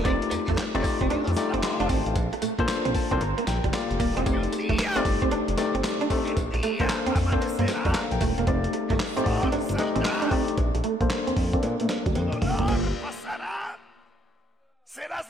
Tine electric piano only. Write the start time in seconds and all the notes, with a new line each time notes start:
0.04 A3 D#4 F4 G4 D5
0.74 A3 D#4 F4 G4 D5
1.36 A3 D#4 F4 G4 D5
1.63 D#5 C6
1.80 C5 A5
1.90 G5
2.07 A4 F5
2.59 A#3 D4 F4 A4 C5
2.95 A5
3.11 A#3 D4 F4 A4 C5
3.21 A#5
3.48 G5
3.73 A#3 F4 G4 A4 D5 F5
4.00 D5
4.26 A3 D#4 G4 C#5
4.33 D5
4.95 A3 D#4 G4 D5
5.57 A3 D#4 G4 D5
6.10 A3 D#4 G4 A4
6.80 A#3 D4 A4 C5
7.32 A#3 D4 A4 C5
7.86 A4 F5
7.95 D5 A#5
8.12 A#4 G5
8.38 A4 F5
8.47 A3 D#4 G4 D5
9.16 A3 D#4 G4 C5
9.24 D5
9.78 A3 D#4 G4 D#5
10.31 A3 D#4 G4 D5
11.01 A#3 D4 A4 C5
11.53 A#3 D4 A4 D5
12.16 A#4 G5
12.42 A4 F5
12.59 F4 D5
12.68 A#3 F4 G4 D5